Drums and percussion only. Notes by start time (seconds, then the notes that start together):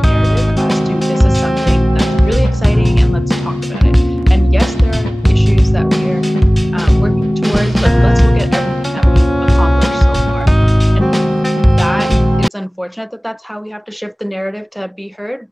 0.04 kick, closed hi-hat
0.24 closed hi-hat
0.37 closed hi-hat
0.57 closed hi-hat
0.70 cross-stick, snare, closed hi-hat
1.01 closed hi-hat
1.20 kick
1.35 closed hi-hat
1.55 snare
1.67 closed hi-hat
1.99 cross-stick, snare, closed hi-hat
2.19 kick
2.32 closed hi-hat
2.64 kick, closed hi-hat
2.85 closed hi-hat
2.97 kick, closed hi-hat
3.30 cross-stick, snare, closed hi-hat
3.62 closed hi-hat
3.81 kick
3.94 kick, closed hi-hat
4.27 kick, closed hi-hat
4.60 cross-stick, snare, closed hi-hat
4.79 kick
4.93 closed hi-hat
5.25 kick, closed hi-hat
5.46 closed hi-hat
5.58 kick, closed hi-hat
5.91 cross-stick, snare, closed hi-hat
6.23 closed hi-hat
6.42 kick
6.56 closed hi-hat
6.77 snare
6.87 kick, closed hi-hat
7.43 snare
7.55 snare
7.75 snare
7.86 kick, closed hi-hat
8.19 kick, closed hi-hat
8.39 closed hi-hat
8.52 cross-stick, snare, closed hi-hat
8.84 closed hi-hat
9.03 kick
9.16 kick, closed hi-hat
9.48 kick, closed hi-hat
9.82 cross-stick, snare, closed hi-hat
10.01 kick
10.14 closed hi-hat
10.47 kick, closed hi-hat
10.68 closed hi-hat
10.80 closed hi-hat
11.13 cross-stick, snare, closed hi-hat
11.45 closed hi-hat
11.64 kick
11.78 closed hi-hat
11.99 snare
12.10 closed hi-hat
12.43 snare, closed hi-hat